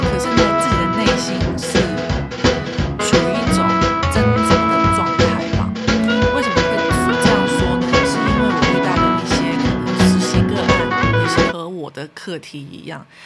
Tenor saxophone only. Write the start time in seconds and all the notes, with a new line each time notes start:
0.03 B3
0.24 E4
2.99 G#3
3.13 B3
3.34 C#4
3.47 E4
4.03 C#4
4.16 B3
4.36 E4
6.08 B4
6.42 C#5
6.56 B4
6.77 B4
6.90 F#4
7.12 B4
7.93 C#5
8.04 B4
8.15 F#4
8.27 C#5
8.39 B4
8.51 F#4
8.62 C#5
8.74 B4
8.85 F#4
8.97 E4
10.68 C#5
10.80 B4
10.91 F#4
11.02 C#5
11.13 B4
11.25 F#4
11.37 C#5
11.49 B4